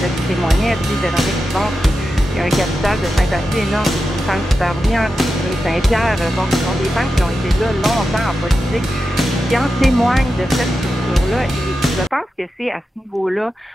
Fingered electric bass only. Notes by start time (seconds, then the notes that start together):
Already playing: B1
0.18 B1
0.51 F#1
0.84 C#2
1.18 F#1
1.85 C#2
2.18 F#1
2.52 F#1
2.85 F#1
3.18 F#1
3.52 C#2
3.84 F#1
4.51 C#2
4.84 F#1
5.18 F#1
5.51 F#1
5.85 E1
6.19 B1
6.51 E1
7.18 B1
7.51 E1
7.84 E1
8.18 A1
8.51 B1
8.85 F#1
9.18 B1
9.84 F#2
10.17 B1
10.50 B1
10.82 B1
11.17 F#1
11.50 C#2
11.84 F#1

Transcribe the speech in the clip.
là, qui témoignaient. Tu sais, Véronique Yvon, qui, est, qui a un capital de sympathie énorme, qui est une femme super brillante, Christine Saint-Pierre, euh, bon, qui sont des femmes qui ont été là longtemps en politique, puis qui en témoignent de cette culture-là. Et je pense que c'est à ce niveau-là